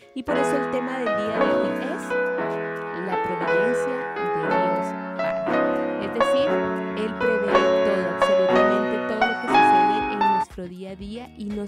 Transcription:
0, 0, Header, 1, 2, 480
1, 0, Start_track
1, 0, Key_signature, 4, "major"
1, 0, Tempo, 702576
1, 232, Time_signature, 6, 3, 24, 8
1, 1188, Tempo, 686499
1, 3588, Tempo, 671141
1, 7361, End_track
2, 0, Start_track
2, 0, Title_t, "Grand piano"
2, 0, Program_c, 0, 0
2, 193, Note_on_c, 0, 40, 55
2, 202, Note_on_c, 0, 56, 43
2, 210, Note_on_c, 0, 59, 46
2, 218, Note_on_c, 0, 64, 45
2, 240, Note_on_c, 0, 68, 70
2, 720, Note_off_c, 0, 68, 0
2, 727, Note_on_c, 0, 75, 76
2, 911, Note_off_c, 0, 40, 0
2, 916, Note_off_c, 0, 56, 0
2, 918, Note_on_c, 0, 42, 60
2, 920, Note_off_c, 0, 59, 0
2, 924, Note_off_c, 0, 64, 0
2, 924, Note_off_c, 0, 75, 0
2, 926, Note_on_c, 0, 57, 46
2, 937, Note_on_c, 0, 59, 49
2, 944, Note_on_c, 0, 63, 45
2, 963, Note_on_c, 0, 73, 74
2, 1434, Note_off_c, 0, 73, 0
2, 1443, Note_on_c, 0, 71, 68
2, 1629, Note_off_c, 0, 42, 0
2, 1633, Note_off_c, 0, 57, 0
2, 1636, Note_on_c, 0, 40, 53
2, 1639, Note_off_c, 0, 59, 0
2, 1642, Note_off_c, 0, 63, 0
2, 1642, Note_on_c, 0, 56, 45
2, 1653, Note_on_c, 0, 64, 44
2, 2154, Note_off_c, 0, 71, 0
2, 2154, Note_on_c, 0, 69, 70
2, 2343, Note_off_c, 0, 40, 0
2, 2352, Note_off_c, 0, 56, 0
2, 2354, Note_on_c, 0, 40, 61
2, 2356, Note_off_c, 0, 69, 0
2, 2358, Note_off_c, 0, 64, 0
2, 2365, Note_on_c, 0, 56, 44
2, 2375, Note_on_c, 0, 64, 44
2, 2402, Note_on_c, 0, 71, 82
2, 2806, Note_off_c, 0, 71, 0
2, 2883, Note_on_c, 0, 68, 65
2, 3039, Note_off_c, 0, 68, 0
2, 3069, Note_off_c, 0, 40, 0
2, 3069, Note_on_c, 0, 71, 54
2, 3075, Note_off_c, 0, 56, 0
2, 3079, Note_on_c, 0, 42, 57
2, 3080, Note_off_c, 0, 64, 0
2, 3085, Note_on_c, 0, 54, 44
2, 3099, Note_on_c, 0, 57, 48
2, 3106, Note_on_c, 0, 61, 49
2, 3113, Note_off_c, 0, 71, 0
2, 3126, Note_on_c, 0, 69, 78
2, 3525, Note_off_c, 0, 69, 0
2, 3602, Note_on_c, 0, 76, 78
2, 3792, Note_off_c, 0, 42, 0
2, 3796, Note_off_c, 0, 54, 0
2, 3798, Note_on_c, 0, 44, 60
2, 3802, Note_off_c, 0, 76, 0
2, 3803, Note_off_c, 0, 57, 0
2, 3806, Note_off_c, 0, 61, 0
2, 3806, Note_on_c, 0, 53, 50
2, 3815, Note_on_c, 0, 59, 50
2, 3824, Note_on_c, 0, 61, 53
2, 3848, Note_on_c, 0, 75, 75
2, 4248, Note_off_c, 0, 75, 0
2, 4327, Note_on_c, 0, 73, 84
2, 4509, Note_off_c, 0, 44, 0
2, 4513, Note_off_c, 0, 53, 0
2, 4513, Note_on_c, 0, 42, 58
2, 4518, Note_off_c, 0, 59, 0
2, 4522, Note_off_c, 0, 61, 0
2, 4524, Note_on_c, 0, 54, 49
2, 4533, Note_on_c, 0, 57, 46
2, 4543, Note_on_c, 0, 66, 48
2, 5037, Note_off_c, 0, 73, 0
2, 5043, Note_on_c, 0, 71, 79
2, 5227, Note_off_c, 0, 42, 0
2, 5236, Note_off_c, 0, 54, 0
2, 5238, Note_on_c, 0, 42, 70
2, 5241, Note_off_c, 0, 57, 0
2, 5246, Note_off_c, 0, 66, 0
2, 5248, Note_on_c, 0, 54, 56
2, 5258, Note_on_c, 0, 57, 57
2, 5269, Note_on_c, 0, 66, 55
2, 5277, Note_off_c, 0, 71, 0
2, 5288, Note_on_c, 0, 73, 94
2, 5755, Note_off_c, 0, 73, 0
2, 5765, Note_on_c, 0, 73, 86
2, 5956, Note_off_c, 0, 42, 0
2, 5958, Note_off_c, 0, 54, 0
2, 5958, Note_on_c, 0, 47, 71
2, 5966, Note_off_c, 0, 57, 0
2, 5969, Note_on_c, 0, 54, 52
2, 5972, Note_off_c, 0, 66, 0
2, 5980, Note_on_c, 0, 59, 53
2, 5989, Note_on_c, 0, 66, 57
2, 6000, Note_off_c, 0, 73, 0
2, 6008, Note_on_c, 0, 75, 102
2, 6408, Note_off_c, 0, 75, 0
2, 6480, Note_on_c, 0, 78, 95
2, 6667, Note_on_c, 0, 48, 69
2, 6669, Note_off_c, 0, 47, 0
2, 6674, Note_off_c, 0, 54, 0
2, 6676, Note_on_c, 0, 56, 57
2, 6680, Note_off_c, 0, 59, 0
2, 6683, Note_on_c, 0, 63, 62
2, 6685, Note_off_c, 0, 66, 0
2, 6696, Note_on_c, 0, 66, 61
2, 6713, Note_off_c, 0, 78, 0
2, 6715, Note_on_c, 0, 80, 117
2, 7119, Note_off_c, 0, 80, 0
2, 7191, Note_on_c, 0, 81, 94
2, 7361, Note_off_c, 0, 48, 0
2, 7361, Note_off_c, 0, 56, 0
2, 7361, Note_off_c, 0, 63, 0
2, 7361, Note_off_c, 0, 66, 0
2, 7361, Note_off_c, 0, 81, 0
2, 7361, End_track
0, 0, End_of_file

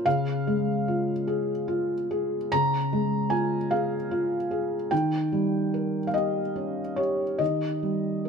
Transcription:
0, 0, Header, 1, 2, 480
1, 0, Start_track
1, 0, Key_signature, -5, "major"
1, 0, Tempo, 810811
1, 36, Time_signature, 6, 3, 24, 8
1, 3395, Tempo, 840336
1, 4852, End_track
2, 0, Start_track
2, 0, Title_t, "Felt piano"
2, 0, Program_c, 0, 0
2, 0, Control_c, 0, 64, 127
2, 33, Note_on_c, 0, 77, 96
2, 36, Note_on_c, 0, 49, 63
2, 45, Control_c, 0, 64, 0
2, 140, Control_c, 0, 64, 127
2, 280, Note_on_c, 0, 56, 59
2, 521, Note_on_c, 0, 65, 50
2, 654, Note_off_c, 0, 56, 0
2, 754, Note_on_c, 0, 68, 52
2, 896, Note_off_c, 0, 65, 0
2, 994, Note_on_c, 0, 65, 56
2, 1142, Note_off_c, 0, 68, 0
2, 1248, Note_on_c, 0, 68, 56
2, 1391, Note_off_c, 0, 65, 0
2, 1463, Note_off_c, 0, 49, 0
2, 1486, Note_off_c, 0, 77, 0
2, 1491, Note_on_c, 0, 82, 106
2, 1495, Control_c, 0, 64, 0
2, 1497, Note_on_c, 0, 49, 60
2, 1609, Control_c, 0, 64, 127
2, 1637, Note_off_c, 0, 68, 0
2, 1733, Note_on_c, 0, 56, 56
2, 1953, Note_on_c, 0, 80, 76
2, 1955, Note_on_c, 0, 65, 52
2, 1966, Note_off_c, 0, 82, 0
2, 2109, Note_off_c, 0, 56, 0
2, 2195, Note_off_c, 0, 80, 0
2, 2195, Note_on_c, 0, 77, 82
2, 2199, Note_on_c, 0, 68, 51
2, 2338, Note_off_c, 0, 65, 0
2, 2434, Note_on_c, 0, 65, 60
2, 2578, Note_off_c, 0, 68, 0
2, 2670, Note_on_c, 0, 68, 47
2, 2814, Note_off_c, 0, 65, 0
2, 2892, Note_off_c, 0, 49, 0
2, 2906, Note_on_c, 0, 79, 86
2, 2908, Note_off_c, 0, 77, 0
2, 2909, Note_off_c, 0, 68, 0
2, 2912, Note_on_c, 0, 51, 62
2, 2920, Control_c, 0, 64, 0
2, 3017, Control_c, 0, 64, 127
2, 3152, Note_on_c, 0, 55, 50
2, 3397, Note_on_c, 0, 70, 48
2, 3535, Note_off_c, 0, 55, 0
2, 3586, Note_off_c, 0, 79, 0
2, 3589, Note_on_c, 0, 77, 66
2, 3626, Note_on_c, 0, 75, 76
2, 3628, Note_on_c, 0, 67, 45
2, 3629, Note_off_c, 0, 77, 0
2, 3773, Note_off_c, 0, 70, 0
2, 3865, Note_on_c, 0, 61, 44
2, 4009, Note_off_c, 0, 67, 0
2, 4097, Note_on_c, 0, 73, 68
2, 4103, Note_on_c, 0, 67, 44
2, 4104, Note_off_c, 0, 75, 0
2, 4250, Note_off_c, 0, 61, 0
2, 4326, Note_off_c, 0, 51, 0
2, 4337, Note_on_c, 0, 75, 72
2, 4341, Note_on_c, 0, 51, 50
2, 4344, Note_off_c, 0, 73, 0
2, 4358, Control_c, 0, 64, 0
2, 4457, Control_c, 0, 64, 127
2, 4493, Note_off_c, 0, 67, 0
2, 4590, Note_on_c, 0, 55, 39
2, 4832, Note_on_c, 0, 70, 39
2, 4852, Note_off_c, 0, 51, 0
2, 4852, Note_off_c, 0, 55, 0
2, 4852, Note_off_c, 0, 70, 0
2, 4852, Note_off_c, 0, 75, 0
2, 4852, End_track
0, 0, End_of_file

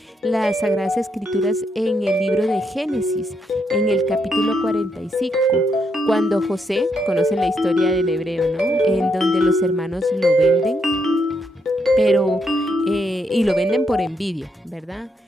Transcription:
0, 0, Header, 1, 3, 480
1, 0, Start_track
1, 0, Tempo, 408163
1, 1711, Time_signature, 4, 2, 24, 8
1, 16550, End_track
2, 0, Start_track
2, 0, Title_t, "Marimba"
2, 0, Program_c, 0, 12
2, 273, Note_on_c, 0, 71, 49
2, 507, Note_on_c, 0, 74, 49
2, 584, Note_off_c, 0, 71, 0
2, 756, Note_on_c, 0, 69, 43
2, 821, Note_off_c, 0, 74, 0
2, 998, Note_on_c, 0, 78, 46
2, 1065, Note_off_c, 0, 69, 0
2, 1305, Note_off_c, 0, 78, 0
2, 2188, Note_on_c, 0, 71, 47
2, 2430, Note_on_c, 0, 74, 55
2, 2502, Note_off_c, 0, 71, 0
2, 2680, Note_on_c, 0, 69, 46
2, 2743, Note_off_c, 0, 74, 0
2, 2919, Note_on_c, 0, 78, 47
2, 2986, Note_off_c, 0, 69, 0
2, 3226, Note_off_c, 0, 78, 0
2, 4111, Note_on_c, 0, 71, 49
2, 4361, Note_on_c, 0, 72, 56
2, 4423, Note_off_c, 0, 71, 0
2, 4593, Note_on_c, 0, 67, 45
2, 4666, Note_off_c, 0, 72, 0
2, 4832, Note_on_c, 0, 76, 48
2, 4904, Note_off_c, 0, 67, 0
2, 5143, Note_off_c, 0, 76, 0
2, 6031, Note_on_c, 0, 71, 52
2, 6281, Note_on_c, 0, 72, 62
2, 6343, Note_off_c, 0, 71, 0
2, 6509, Note_on_c, 0, 67, 50
2, 6587, Note_off_c, 0, 72, 0
2, 6741, Note_on_c, 0, 76, 51
2, 6822, Note_off_c, 0, 67, 0
2, 7059, Note_off_c, 0, 76, 0
2, 7948, Note_on_c, 0, 71, 54
2, 8189, Note_on_c, 0, 74, 61
2, 8262, Note_off_c, 0, 71, 0
2, 8438, Note_on_c, 0, 69, 54
2, 8502, Note_off_c, 0, 74, 0
2, 8670, Note_on_c, 0, 78, 53
2, 8745, Note_off_c, 0, 69, 0
2, 8983, Note_off_c, 0, 78, 0
2, 9858, Note_on_c, 0, 71, 57
2, 10101, Note_on_c, 0, 74, 62
2, 10178, Note_off_c, 0, 71, 0
2, 10343, Note_on_c, 0, 69, 59
2, 10419, Note_off_c, 0, 74, 0
2, 10586, Note_on_c, 0, 78, 51
2, 10660, Note_off_c, 0, 69, 0
2, 10901, Note_off_c, 0, 78, 0
2, 11783, Note_on_c, 0, 71, 57
2, 12029, Note_on_c, 0, 72, 61
2, 12100, Note_off_c, 0, 71, 0
2, 12263, Note_on_c, 0, 67, 52
2, 12342, Note_off_c, 0, 72, 0
2, 12497, Note_on_c, 0, 76, 50
2, 12580, Note_off_c, 0, 67, 0
2, 12818, Note_off_c, 0, 76, 0
2, 13710, Note_on_c, 0, 71, 49
2, 13953, Note_on_c, 0, 72, 59
2, 14023, Note_off_c, 0, 71, 0
2, 14196, Note_on_c, 0, 67, 48
2, 14264, Note_off_c, 0, 72, 0
2, 14438, Note_on_c, 0, 76, 45
2, 14505, Note_off_c, 0, 67, 0
2, 14745, Note_off_c, 0, 76, 0
2, 15635, Note_on_c, 0, 71, 47
2, 15870, Note_on_c, 0, 74, 54
2, 15944, Note_off_c, 0, 71, 0
2, 16105, Note_on_c, 0, 69, 52
2, 16183, Note_off_c, 0, 74, 0
2, 16356, Note_on_c, 0, 78, 45
2, 16421, Note_off_c, 0, 69, 0
2, 16550, Note_off_c, 0, 78, 0
2, 16550, End_track
3, 0, Start_track
3, 0, Title_t, "Vibraphone"
3, 0, Program_c, 1, 11
3, 513, Note_on_c, 1, 74, 55
3, 824, Note_off_c, 1, 74, 0
3, 1478, Note_on_c, 1, 66, 45
3, 1785, Note_off_c, 1, 66, 0
3, 2434, Note_on_c, 1, 74, 57
3, 2744, Note_off_c, 1, 74, 0
3, 3392, Note_on_c, 1, 66, 42
3, 3703, Note_off_c, 1, 66, 0
3, 4353, Note_on_c, 1, 72, 55
3, 4664, Note_off_c, 1, 72, 0
3, 5075, Note_on_c, 1, 62, 61
3, 5316, Note_on_c, 1, 64, 46
3, 5384, Note_off_c, 1, 62, 0
3, 5625, Note_off_c, 1, 64, 0
3, 6275, Note_on_c, 1, 72, 60
3, 6584, Note_off_c, 1, 72, 0
3, 6990, Note_on_c, 1, 62, 60
3, 7234, Note_on_c, 1, 64, 47
3, 7303, Note_off_c, 1, 62, 0
3, 7544, Note_off_c, 1, 64, 0
3, 8186, Note_on_c, 1, 74, 60
3, 8501, Note_off_c, 1, 74, 0
3, 8906, Note_on_c, 1, 64, 63
3, 9146, Note_on_c, 1, 66, 54
3, 9221, Note_off_c, 1, 64, 0
3, 9461, Note_off_c, 1, 66, 0
3, 10107, Note_on_c, 1, 74, 69
3, 10421, Note_off_c, 1, 74, 0
3, 10828, Note_on_c, 1, 64, 73
3, 11065, Note_on_c, 1, 66, 52
3, 11142, Note_off_c, 1, 64, 0
3, 11381, Note_off_c, 1, 66, 0
3, 12024, Note_on_c, 1, 72, 68
3, 12341, Note_off_c, 1, 72, 0
3, 12746, Note_on_c, 1, 62, 68
3, 12989, Note_on_c, 1, 64, 52
3, 13061, Note_off_c, 1, 62, 0
3, 13302, Note_off_c, 1, 64, 0
3, 13945, Note_on_c, 1, 72, 58
3, 14261, Note_off_c, 1, 72, 0
3, 14665, Note_on_c, 1, 62, 61
3, 14907, Note_on_c, 1, 64, 47
3, 14981, Note_off_c, 1, 62, 0
3, 15221, Note_off_c, 1, 64, 0
3, 15869, Note_on_c, 1, 74, 57
3, 16182, Note_off_c, 1, 74, 0
3, 16550, End_track
0, 0, End_of_file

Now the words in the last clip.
las Sagradas Escrituras en el libro de Génesis, en el capítulo 45 cuando José, conocen la historia del hebreo, ¿no? En donde los hermanos lo venden, pero, eh, y lo venden por envidia, ¿verdad?